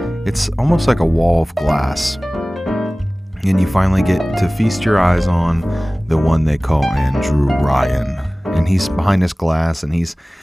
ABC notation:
X:1
M:4/4
L:1/8
Q:"Swing" 1/4=183
K:Fmix
V:1 name="Grand piano"
B2 z6 | z e f3 d2 c- | c2 z6 | z e f3 d2 c- |
c2 z6 | z g a3 f2 e- | e2 z6 |]
V:2 name="Grand piano"
z4 [F,_A,CD]3 z | z2 [G,A,CE]3 z [G,A,CF] z | [G,A,CE] z4 [G,A,CD] z2 | [_G,A,_DE] [F,_A,C=D]2 z [F,A,CD] z3 |
z2 [G,A,CE] z2 [G,A,CE] z2 | z3 [G,A,CE] z [G,A,CE]3 | z3 [G,A,CE] z [G,A,CD]3 |]
V:3 name="Upright bass" clef=bass
B,,,2 G,,,2 _A,,,2 F,,,2 | F,,2 D,,2 C,,2 F,,2 | A,,2 G,,2 F,,2 C,,2 | B,,,2 _A,,,2 G,,,2 _G,,,2 |
F,,,2 G,,,2 A,,,2 B,,,2 | (3C,, A,,, F,,, D,,2 E,,2 F,,2 | A,, z G,,2 F,,2 D,,2 |]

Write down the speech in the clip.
it's almost like a wall of glass and you finally get to feast your eyes on the one they call andrew ryan and he's behind this glass and he's